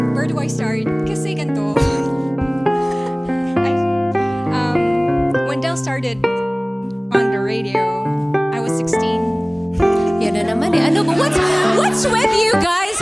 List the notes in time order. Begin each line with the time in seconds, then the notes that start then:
Already playing: B2 D#3 A3 C#4
0.59 A3
0.86 D#3 F#4
1.49 C#4
1.76 C#3 F3 A#3 C4 A#4
2.38 C4
2.66 F3 G#4
3.29 C4
3.56 G#2 F4
4.15 G4
4.19 C4
4.46 D#3
4.75 F4
5.08 C#3
5.34 C3 C5
6.24 G3 A#4
7.15 C3 G4
7.75 A4
8.05 D3
8.34 G4
8.67 E3
8.93 F2 A3 A4
9.80 F4 G4
9.85 A3
10.47 A3
10.73 D3 A3 C4 E4
11.36 F#4
11.64 A3
12.24 A4
12.53 G2 G3 D4 G4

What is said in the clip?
where do I start? Kasi ganito. I, um, when Del started on the radio, I was 16. Yan na naman eh. Ano? What's, what's with you guys